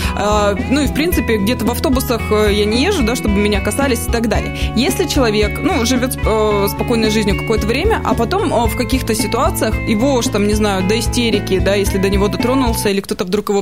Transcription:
<<
  \new Staff \with { instrumentName = "Clean electric guitar" } { \time 4/4 \key e \mixolydian \tempo 4 = 112 b'4 gis'4 b'2 | fis'8 fis'8 gis'8 fis'8 e'8 fis'8 fis'8. r16 | fis'4 gis'4 fis'8 fis'8.~ fis'32 b'32 a'8 | a'8 gis'8 a'8 cis''2 r8 |
c''4 a'4 c''2 | gis'4 fis'4 e'4 a'4 | }
  \new Staff \with { instrumentName = "Clean electric guitar" } { \time 4/4 \key e \mixolydian <fis gis'>8 e'8 b8 e'8 b8 e'8 b8 gis'8 | <fis gis'>8 e'8 b8 e'8 b8 d'16 e'16 b8 gis'8 | cis'8 fis'8 cis'8 fis'8 cis'8 fis'8 cis'8 a'8 | <cis' a'>8 fis'8 cis'8 fis'8 cis'8 fis'8 cis'8 a'8 |
a8 d'16 e'16 c'8 e'8 c'8 e'8 c'8 a'16 b'16 | <a b'>8 e'8 c'8 e'8 c'8 e'8 c'8 b'8 | }
  \new Staff \with { instrumentName = "Fingered electric bass" } { \clef bass \time 4/4 \key e \mixolydian e,8 e,8 e,8 e8 e,8 e,,8 e,8 d,8 | e,8 e,8 e,8 e8 e,8 fis,8 e,8 cis,8 | d,8 d,8 d,8 d8 d,8 e,8 d,8 cis,8 | d,8 d,8 d,8 d8 d,8 e,8 d,8 gis,,8 |
a,,8 a,,8 a,,8 a,8 a,,8 b,,8 a,,8 gis,,8 | a,,8 a,,8 a,,8 a,8 a,,8 b,,8 a,,8 b,,8 | }
  \new DrumStaff \with { instrumentName = "Drums" } \drummode { \time 4/4 <hh bd>8 <hh bd>8 <hh sn>8 <hh bd>8 <hh bd>8 hh8 <hh sn>8 <hh bd>8 | hh8 <hh bd>8 <hh sn>8 <hh bd>8 <hh bd>8 <hh bd>8 <hh sn>8 <hh bd>8 | <hh bd>8 <hh bd>8 <hh sn>8 <hh bd>8 <hh bd>8 hh8 <hh sn>8 <hh bd>8 | hh8 hh8 <hh sn>8 <hh bd>8 <hh bd>8 <hh bd>8 <hh sn>8 hh8 |
<hh bd>8 <hh bd>8 <hh sn>8 <hh bd>8 <hh bd>8 hh8 <hh sn>8 <hh bd>8 | hh8 <hh bd>8 <hh sn>8 <hh bd>8 <hh bd>8 <hh bd>8 <hh sn>8 <hh bd>8 | }
>>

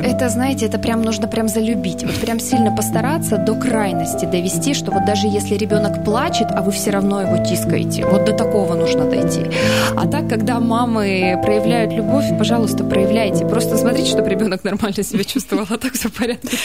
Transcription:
<<
  \new Staff \with { instrumentName = "Grand piano" } { \time 3/4 \key a \minor \tempo 4 = 75 << { e''4 r2 | g''4 e''8 d''16 f''16 e''8 r8 | g''4 e''8 d''16 f''16 e''8 r8 | e''4 c''8 b'8 b'8 d''8 |
c''2~ c''8 r8 | e''8 d''8 c''8 b'8 c''8 e''8 | } \\ { r2. | r2. | r2. | r2. |
r2 g''16 c''8. | r2. | } >> }
  \new Staff \with { instrumentName = "Grand piano" } { \clef bass \time 3/4 \key a \minor g,8 d8 g4 b8 d8 | a,8 e8 c'4 g'8 e8 | g,8 d8 e4 g8 d8 | a,8 e8 g4 c'8 e8 |
a,8 e8 c'4 e'8 e8 | a,16 e16 c'16 g'16 a'16 g'16 e16 a'16 c'16 g'16 a'16 g'16 | }
>>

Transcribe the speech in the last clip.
Это, знаете, это прям нужно прям залюбить, вот прям сильно постараться до крайности довести, что вот даже если ребенок плачет, а вы все равно его тискаете. Вот до такого нужно дойти. А так, когда мамы проявляют любовь, пожалуйста, проявляйте. Просто смотрите, чтобы ребенок нормально себя чувствовал, а так все в порядке.